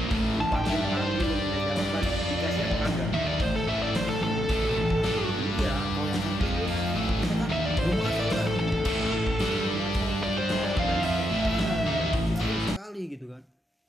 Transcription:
Already playing: A#2 F3 A#3
0.11 A1 A2 E3 A3, kick, open hi-hat
0.39 A1 A2 E3 A5
0.52 G5, kick
0.65 G2 G3 D4 G4, snare, open hi-hat
0.70 E5
0.85 D5
0.97 C5
1.20 D5, kick, open hi-hat
1.76 snare, open hi-hat
2.02 F2 F3 C4 F4, kick, crash
2.57 A1 A2 E3 A3
2.71 kick
2.85 A1 A2 E3, snare, open hi-hat
3.11 D#2 D#3 A#3 D#4 E5
3.28 D5
3.40 A1 A2 E3 C5, kick, open hi-hat
3.56 A4
3.66 A1 A2 E3 A3 E5
3.82 D5
3.93 A1 A2 E3 C5, snare, open hi-hat
4.09 A4
4.21 A1 A2 E3 A4
4.49 A1 A2 E3 A3, kick, open hi-hat
4.76 A1 A2 E3
4.90 kick
5.03 G2 G3 D4 G4, snare, open hi-hat
5.59 kick, open hi-hat
6.13 snare, open hi-hat
6.40 F2 F3 C4 F4, kick
6.67 open hi-hat
6.95 A1 A2 E3 A3
7.09 kick
7.22 A1 A2 E3, snare, open hi-hat
7.49 D#2 D#3 A#3 D#4 E5
7.65 D5
7.77 A1 A2 E3 C5, kick, open hi-hat
7.93 A4
8.03 A1 A2 E3 A3 E5
8.20 D5
8.30 A1 A2 E3 C5, snare, open hi-hat
8.47 A4
8.58 A1 A2 E3 A4
8.72 kick
8.85 A1 A2 E3 A3, kick, crash
9.12 A1 A2 E3
9.27 kick
9.39 G2 G3 D4 G4, snare, open hi-hat
9.94 kick, open hi-hat
10.23 D5
10.38 C5
10.49 snare, open hi-hat
10.65 D5
10.76 F2 F3 C4 F4 F5, kick
11.03 E5, open hi-hat
11.31 A1 A2 E3 A3
11.45 kick
11.58 A1 A2 E3, snare, open hi-hat
11.86 D#2 D#3 A#3 D#4
12.13 A1 A2 E3, kick, open hi-hat
12.40 A1 A2 E3 A3
12.67 A1 A2 E3, snare, open hi-hat

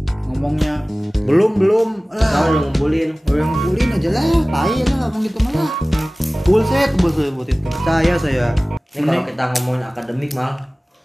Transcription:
0.08 G#1, kick, closed hi-hat
0.23 closed hi-hat
0.35 G#1, closed hi-hat
0.49 closed hi-hat
0.61 kick, snare, clap
0.75 G#1, closed hi-hat
0.88 G#2, open hi-hat
1.02 snare, closed hi-hat
1.15 G#2, kick, closed hi-hat
1.29 closed hi-hat
1.41 closed hi-hat
1.56 G#2, closed hi-hat
2.21 D#2, muted clean electric guitar stroke, kick, crash
2.34 F#3 C#4 D#4 A#4, closed hi-hat
2.47 F#3 C#4 D#4 C#5, closed hi-hat
2.61 C#2, muted clean electric guitar stroke, closed hi-hat
2.74 C#2, muted clean electric guitar stroke, kick, snare, clap
2.87 muted clean electric guitar stroke, closed hi-hat
3.01 closed hi-hat
3.14 muted clean electric guitar stroke, closed hi-hat
3.26 D#2, muted clean electric guitar stroke, kick, closed hi-hat
3.40 F#3 C#4 D#4 A#4, closed hi-hat
3.53 C#2 F#3 C#4 D#4 C#5, closed hi-hat
3.67 muted clean electric guitar stroke, closed hi-hat
3.79 C#2 F#3 C#4 D#4 A#4, kick, snare, clap
3.94 muted clean electric guitar stroke, closed hi-hat
4.07 D2, muted clean electric guitar stroke, open hi-hat
4.21 F#3 C#4 D#4 A#4, closed hi-hat
4.34 D#2, muted clean electric guitar stroke, kick, closed hi-hat
4.48 F#3 C#4 D#4 A#4
4.60 F#3 C#4 D#4 C#5, closed hi-hat
4.74 D#2, muted clean electric guitar stroke, closed hi-hat
4.87 D#2, muted clean electric guitar stroke, kick, snare, clap
5.01 muted clean electric guitar stroke
5.13 closed hi-hat
5.27 muted clean electric guitar stroke, snare, closed hi-hat
5.40 muted fingered electric bass stroke, muted clean electric guitar stroke, kick, closed hi-hat
5.53 D#3 F#3 C#4 D#4 A#4, closed hi-hat
5.66 F#3 C#4 D#4 C#5, closed hi-hat
5.80 D#2, muted clean electric guitar stroke, closed hi-hat
5.93 D#3 F#3 C#4 D#4 A#4, kick, snare, clap
6.07 muted clean electric guitar stroke, closed hi-hat
6.20 D#2, muted clean electric guitar stroke, open hi-hat
6.33 G1 F#3 C#4 D#4 A#4, closed hi-hat
6.46 G#1, kick, closed hi-hat
6.60 F#3 B3 D#4 A#4
6.72 F#3 B3 D#4 B4, closed hi-hat
6.87 F#1, muted clean electric guitar stroke, closed hi-hat
6.99 F#1, muted clean electric guitar stroke, kick, snare, clap
7.13 muted clean electric guitar stroke, closed hi-hat
7.25 closed hi-hat
7.39 muted clean electric guitar stroke, closed hi-hat
7.51 G#1, muted clean electric guitar stroke, kick, closed hi-hat
7.65 F#3 B3 D#4 A#4, closed hi-hat
7.77 F#1 F#3 B3 D#4 B4, closed hi-hat
7.92 closed hi-hat
8.04 F#1 F#3 B3 D#4 A#4, kick, snare, clap
8.18 muted clean electric guitar stroke
8.30 G1, muted clean electric guitar stroke, open hi-hat
8.44 F#3 B3 D#4 A#4, closed hi-hat
8.57 G#1, kick, closed hi-hat
8.71 F#3 B3 D#4 A#4

